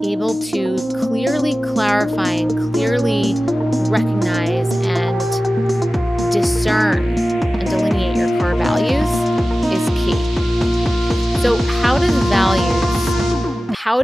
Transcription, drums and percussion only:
0.04 closed hi-hat
0.28 open hi-hat
0.41 closed hi-hat
0.53 closed hi-hat
0.77 open hi-hat
0.90 closed hi-hat
1.02 closed hi-hat
1.27 open hi-hat
1.39 closed hi-hat
1.51 closed hi-hat
1.76 open hi-hat
1.88 closed hi-hat
2.01 closed hi-hat
2.25 open hi-hat
2.38 closed hi-hat
2.50 closed hi-hat
2.74 open hi-hat
2.87 closed hi-hat
2.99 closed hi-hat
3.24 open hi-hat
3.36 closed hi-hat
3.48 closed hi-hat
3.73 open hi-hat
3.85 closed hi-hat
3.97 closed hi-hat
4.22 open hi-hat
4.34 closed hi-hat
4.46 closed hi-hat
4.71 open hi-hat
4.83 closed hi-hat
4.95 closed hi-hat
5.20 open hi-hat
5.33 closed hi-hat
5.45 closed hi-hat
5.69 open hi-hat
5.82 closed hi-hat
5.94 kick, closed hi-hat
6.18 open hi-hat
6.31 closed hi-hat
6.43 kick, closed hi-hat
6.68 open hi-hat, percussion blips
6.80 closed hi-hat
6.92 kick, closed hi-hat
7.17 open hi-hat
7.29 closed hi-hat
7.41 kick, closed hi-hat
7.54 percussion blips
7.66 open hi-hat
7.79 closed hi-hat
7.91 kick, closed hi-hat
8.15 open hi-hat
8.28 closed hi-hat
8.40 kick, closed hi-hat
8.64 open hi-hat
8.77 closed hi-hat
8.89 kick, closed hi-hat
9.01 percussion blips
9.14 open hi-hat
9.26 closed hi-hat
9.38 kick, closed hi-hat
9.63 open hi-hat
9.75 closed hi-hat
9.87 kick, closed hi-hat
10.12 kick, open hi-hat
10.25 closed hi-hat
10.37 kick, closed hi-hat
10.61 kick, open hi-hat, percussion blips
10.74 closed hi-hat
10.86 kick, closed hi-hat
11.10 kick, open hi-hat
11.23 closed hi-hat
11.35 kick, closed hi-hat
11.47 percussion blips
11.59 kick, open hi-hat
11.72 closed hi-hat
11.84 kick, closed hi-hat
11.97 kick
12.09 kick, open hi-hat
12.21 kick, closed hi-hat
12.33 kick, closed hi-hat
12.46 kick
12.58 kick, open hi-hat, percussion blips
12.70 kick, closed hi-hat
12.82 kick, closed hi-hat
12.95 kick, percussion blips
13.07 kick, open hi-hat
13.20 kick, closed hi-hat, percussion blips
13.32 high tom
13.44 high tom
13.69 mid tom

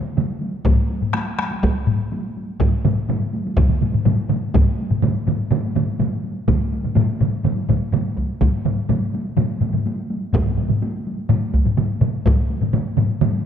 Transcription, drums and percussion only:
0.05 taiko high
0.17 taiko mid, taiko high
0.29 taiko high
0.41 taiko high
0.53 taiko high
0.65 taiko, taiko low-mid, taiko high
0.78 taiko high
0.90 taiko high
1.02 taiko low-mid, taiko high
1.14 taiko rim, taiko high
1.27 taiko high
1.39 taiko rim, taiko high
1.51 taiko high
1.63 taiko, taiko high
1.76 taiko high
1.87 taiko low-mid, taiko high
2.00 taiko high
2.12 taiko high
2.24 taiko high
2.37 taiko high
2.49 taiko high
2.60 taiko, taiko low-mid, taiko mid, taiko high
2.73 taiko high
2.84 taiko low-mid, taiko mid, taiko high
2.97 taiko high
3.09 taiko low-mid, taiko mid, taiko high
3.21 taiko high
3.33 taiko high
3.46 taiko high
3.57 taiko, taiko low-mid, taiko mid, taiko high
3.70 taiko low-mid, taiko mid, taiko high
3.82 taiko low-mid, taiko mid, taiko high
3.93 taiko low-mid, taiko mid
4.05 taiko low-mid, taiko mid, taiko high
4.18 taiko high
4.29 taiko low-mid, taiko mid, taiko high
4.43 taiko high
4.54 taiko, taiko low-mid, taiko mid, taiko high
4.79 taiko high
4.91 taiko low-mid, taiko mid, taiko high
5.02 taiko low-mid, taiko mid, taiko high
5.16 taiko high
5.27 taiko low-mid, taiko mid, taiko high
5.40 taiko high
5.51 taiko low-mid, taiko mid, taiko high
5.64 taiko high
5.75 taiko low-mid, taiko mid, taiko high
5.88 taiko high
5.99 taiko low-mid, taiko mid, taiko high
6.12 taiko high
6.24 taiko high
6.37 taiko high
6.48 taiko, taiko low-mid, taiko mid, taiko high
6.60 taiko high
6.73 taiko high
6.84 taiko low-mid, taiko mid, taiko high
6.96 taiko low-mid, taiko mid, taiko high
7.08 taiko high
7.20 taiko low-mid, taiko mid, taiko high
7.33 taiko high
7.44 taiko low-mid, taiko mid, taiko high
7.57 taiko high
7.68 taiko, taiko low-mid, taiko mid, taiko high
7.81 taiko high
7.93 taiko low-mid, taiko mid, taiko high
8.05 taiko high
8.17 taiko, taiko high
8.30 taiko high
8.41 taiko, taiko low-mid, taiko mid, taiko high
8.54 taiko high
8.65 taiko low-mid, taiko mid, taiko high
8.78 taiko high
8.89 taiko low-mid, taiko mid, taiko high
9.02 taiko high
9.14 taiko high
9.26 taiko high
9.37 taiko low-mid, taiko mid, taiko high
9.50 taiko high
9.61 taiko low-mid, taiko mid, taiko high
9.73 taiko low-mid, taiko mid
9.86 taiko high
9.98 taiko high
10.10 taiko high
10.22 taiko high
10.33 taiko, taiko low-mid, taiko mid, taiko high
10.45 taiko low-mid, taiko mid, taiko high
10.57 taiko low-mid, taiko mid, taiko high
10.69 taiko low-mid, taiko mid, taiko high
10.82 taiko high
10.94 taiko high
11.07 taiko high
11.19 taiko high
11.29 taiko low-mid, taiko mid, taiko high
11.42 taiko high
11.54 taiko, taiko high
11.65 taiko low-mid, taiko mid, taiko high
11.77 taiko low-mid, taiko mid, taiko high
11.90 taiko high
12.01 taiko low-mid, taiko mid, taiko high
12.14 taiko high
12.26 taiko, taiko low-mid, taiko mid, taiko high
12.38 taiko high
12.50 taiko high
12.61 taiko low-mid, taiko mid, taiko high
12.73 taiko low-mid, taiko mid, taiko high
12.86 taiko high
12.97 taiko low-mid, taiko mid, taiko high
13.10 taiko high
13.21 taiko low-mid, taiko mid, taiko high
13.34 taiko high

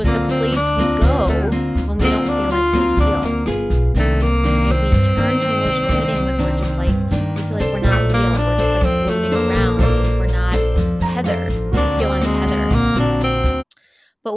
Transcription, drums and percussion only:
0.04 kick, snare
0.28 snare
0.52 cross-stick, snare
0.77 kick, snare
1.01 kick, cross-stick, snare
1.26 snare
1.51 snare
1.75 kick, snare
1.99 kick, cross-stick, snare
2.24 snare
2.49 snare
2.73 kick, cross-stick, snare
2.97 kick, snare
3.22 snare
3.46 cross-stick, snare
3.70 kick, snare
3.94 kick, snare
4.19 snare
4.44 cross-stick, snare
4.68 kick, snare
4.92 kick, cross-stick, snare
5.16 snare
5.41 snare
5.65 kick, snare
5.89 kick, cross-stick, snare
6.14 snare
6.38 snare
6.62 kick, cross-stick, snare
6.87 kick, snare
7.11 snare
7.36 cross-stick, snare
7.60 kick, snare
7.84 kick, snare
8.08 snare
8.33 cross-stick, snare
8.57 kick, snare
8.81 kick, cross-stick, snare
9.06 snare
9.30 snare
9.55 kick, snare
9.79 kick, cross-stick, snare
10.03 snare
10.27 snare
10.52 kick, cross-stick, snare
10.76 kick, snare
11.00 snare
11.24 cross-stick, snare
11.49 kick, snare
11.73 kick, snare
11.98 snare
12.22 cross-stick, snare
12.46 kick, snare
12.71 kick, cross-stick, snare
12.95 snare
13.19 snare
13.44 kick, snare

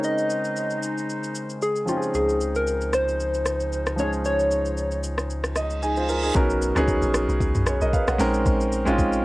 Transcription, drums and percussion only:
0.03 shaker
0.18 shaker
0.30 shaker
0.44 shaker
0.56 shaker
0.70 shaker
0.83 shaker
0.98 shaker
1.09 shaker
1.23 shaker
1.35 shaker
1.50 shaker
1.62 shaker
1.76 shaker
1.88 shaker
2.02 shaker
2.14 shaker
2.29 shaker
2.41 shaker
2.55 shaker
2.67 shaker
2.81 shaker
2.93 cross-stick, shaker
3.08 shaker
3.20 shaker
3.34 shaker
3.46 cross-stick, shaker
3.60 shaker
3.72 shaker
3.86 cross-stick, shaker
3.98 shaker
4.13 shaker
4.25 shaker
4.39 shaker
4.51 shaker
4.65 shaker
4.77 shaker
4.91 shaker
5.03 shaker
5.18 cross-stick, shaker
5.30 shaker
5.44 cross-stick, shaker
5.56 cross-stick, shaker
5.70 shaker
5.83 shaker
5.97 shaker
6.09 shaker
6.23 shaker
6.35 kick, shaker
6.50 shaker
6.62 shaker
6.76 cross-stick, shaker
6.88 kick, shaker
7.02 shaker
7.14 cross-stick, shaker
7.29 shaker
7.40 kick, shaker
7.55 mid tom, shaker
7.66 cross-stick, shaker
7.81 shaker
7.93 kick, shaker
8.08 cross-stick, shaker
8.20 open hi-hat, shaker
8.34 shaker
8.46 kick, shaker
8.61 shaker
8.72 shaker
8.87 shaker
8.98 kick, shaker
9.13 shaker

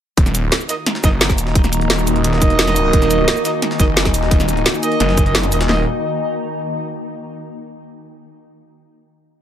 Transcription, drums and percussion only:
0.17 kick, closed hi-hat
0.26 snare, closed hi-hat, shaker
0.35 closed hi-hat, shaker
0.52 snare, closed hi-hat
0.61 shaker
0.69 snare, closed hi-hat, shaker
0.86 snare, closed hi-hat
0.95 snare
1.04 kick, snare, closed hi-hat, shaker
1.21 snare, closed hi-hat
1.30 kick, snare, closed hi-hat, shaker
1.38 closed hi-hat, open hi-hat, shaker
1.47 snare
1.55 kick, closed hi-hat
1.64 snare, closed hi-hat, shaker
1.73 closed hi-hat, shaker
1.81 closed hi-hat
1.90 snare, closed hi-hat
1.99 shaker
2.07 closed hi-hat, shaker
2.16 closed hi-hat
2.24 closed hi-hat
2.33 snare
2.42 kick, closed hi-hat, shaker
2.50 closed hi-hat
2.59 snare, closed hi-hat
2.67 snare, closed hi-hat, shaker
2.76 closed hi-hat, open hi-hat, shaker
2.93 kick, closed hi-hat
3.02 snare, closed hi-hat, shaker
3.11 closed hi-hat, shaker
3.28 snare, closed hi-hat
3.36 shaker
3.45 snare, closed hi-hat, shaker
3.62 snare, closed hi-hat
3.71 snare
3.80 kick, snare, closed hi-hat, shaker
3.97 snare, closed hi-hat
4.05 kick, snare, closed hi-hat, shaker
4.14 closed hi-hat, open hi-hat, shaker
4.23 snare
4.31 kick, closed hi-hat
4.40 snare, closed hi-hat, shaker
4.49 closed hi-hat, shaker
4.57 closed hi-hat
4.66 snare, closed hi-hat
4.74 shaker
4.83 closed hi-hat, shaker
4.92 closed hi-hat
5.00 snare, closed hi-hat
5.09 snare
5.17 kick, closed hi-hat, shaker
5.26 closed hi-hat
5.35 snare, closed hi-hat
5.43 snare, closed hi-hat, shaker
5.52 closed hi-hat, open hi-hat, shaker
5.61 snare, closed hi-hat
5.69 snare

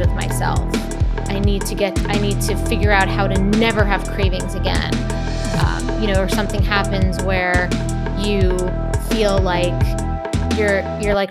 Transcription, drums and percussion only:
0.04 kick, cross-stick
0.21 closed hi-hat
0.30 cross-stick
0.48 cross-stick
0.56 kick, closed hi-hat
0.74 cross-stick, snare, closed hi-hat
0.91 cross-stick, closed hi-hat
1.00 kick
1.18 cross-stick
1.26 closed hi-hat
1.35 cross-stick
1.44 kick
1.61 cross-stick, closed hi-hat
1.79 cross-stick
1.96 kick, snare, closed hi-hat
2.05 cross-stick
2.13 snare, closed hi-hat
2.23 cross-stick
2.31 closed hi-hat
2.48 cross-stick
2.66 cross-stick, closed hi-hat
2.83 kick
2.92 cross-stick
3.01 closed hi-hat
3.10 cross-stick
3.35 kick, cross-stick, closed hi-hat
3.53 cross-stick, snare, closed hi-hat
3.70 closed hi-hat
3.79 kick, cross-stick
3.97 cross-stick
4.05 closed hi-hat
4.23 kick, cross-stick
4.40 cross-stick, closed hi-hat
4.67 cross-stick
4.75 kick, snare, closed hi-hat
4.84 cross-stick
4.92 snare, closed hi-hat
5.10 cross-stick, closed hi-hat
5.27 cross-stick
5.45 closed hi-hat, high tom
5.54 cross-stick, mid tom
5.62 kick, cross-stick, crash
5.80 closed hi-hat
5.89 cross-stick
6.06 cross-stick
6.15 kick, closed hi-hat
6.32 cross-stick, snare, closed hi-hat
6.50 cross-stick, closed hi-hat
6.58 kick
6.76 cross-stick
6.84 closed hi-hat
6.93 cross-stick
7.02 kick
7.19 cross-stick, closed hi-hat
7.37 cross-stick
7.54 kick, snare, closed hi-hat
7.59 cross-stick
7.72 snare, closed hi-hat
7.80 cross-stick
7.89 closed hi-hat
8.06 cross-stick
8.24 cross-stick, closed hi-hat
8.41 kick
8.50 cross-stick
8.59 closed hi-hat
8.68 cross-stick
8.94 kick, cross-stick, closed hi-hat
9.11 cross-stick, snare, closed hi-hat
9.29 closed hi-hat
9.38 kick, cross-stick
9.55 cross-stick
9.63 closed hi-hat
9.81 kick, cross-stick
9.98 cross-stick, closed hi-hat
10.25 cross-stick
10.33 kick, snare, closed hi-hat
10.42 cross-stick
10.51 snare, closed hi-hat
10.68 cross-stick, closed hi-hat
10.86 cross-stick
11.03 closed hi-hat

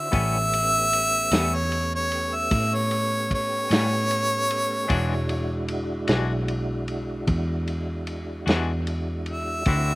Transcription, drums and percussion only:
0.13 kick, ride
0.53 ride
0.93 ride
1.31 snare, ride
1.72 ride
2.12 ride
2.51 kick, ride
2.91 ride
3.31 kick, ride
3.71 snare, ride
4.11 ride
4.51 ride
4.90 kick, ride
5.29 ride
5.68 ride
6.08 snare, ride
6.48 ride
6.88 ride
7.27 kick, ride
7.68 ride
8.07 ride
8.47 snare, ride
8.87 ride
9.26 ride
9.66 kick, ride

